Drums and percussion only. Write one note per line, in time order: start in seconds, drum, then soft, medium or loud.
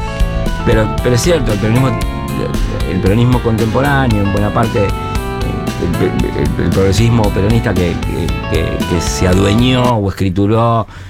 0.20 kick medium
0.20 closed hi-hat medium
0.46 snare loud
0.46 closed hi-hat medium
0.72 kick medium
0.72 closed hi-hat medium
0.98 kick medium
0.98 closed hi-hat medium
1.23 kick medium
1.23 closed hi-hat medium
1.49 snare medium
1.49 closed hi-hat medium
1.76 closed hi-hat medium
2.01 kick loud
2.01 closed hi-hat medium
2.28 closed hi-hat medium
2.54 snare loud
2.54 closed hi-hat medium
2.80 kick medium
2.80 closed hi-hat medium
3.06 kick medium
3.06 closed hi-hat medium
3.32 kick medium
3.32 closed hi-hat medium
3.58 snare medium
3.58 closed hi-hat medium
3.85 closed hi-hat medium
4.11 kick loud
4.11 closed hi-hat medium
4.37 kick medium
4.37 closed hi-hat medium
4.63 snare loud
4.63 closed hi-hat medium
4.89 kick medium
4.89 closed hi-hat medium
5.15 kick medium
5.15 closed hi-hat medium
5.41 kick medium
5.41 closed hi-hat medium
5.67 snare loud
5.67 closed hi-hat medium
5.94 closed hi-hat medium
6.19 kick loud
6.19 closed hi-hat medium
6.45 kick medium
6.45 closed hi-hat medium
6.72 snare loud
6.72 closed hi-hat medium
6.98 kick medium
6.98 closed hi-hat medium
7.24 kick medium
7.24 closed hi-hat medium
7.50 kick medium
7.50 closed hi-hat medium
7.76 snare medium
7.76 closed hi-hat medium
8.03 kick medium
8.03 open hi-hat medium
8.28 kick loud
8.28 closed hi-hat medium
8.54 kick medium
8.54 closed hi-hat medium
8.80 snare loud
8.80 closed hi-hat medium
9.07 kick medium
9.07 closed hi-hat medium
9.33 kick medium
9.33 closed hi-hat medium
9.58 kick medium
9.58 closed hi-hat medium
9.84 snare loud
9.84 closed hi-hat medium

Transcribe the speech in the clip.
pero, pero es cierto, el peronismo, el peronismo contemporáneo, en buena parte, eh, el, el- el progresismo peronista que, que- que- que se adueñó o escrituró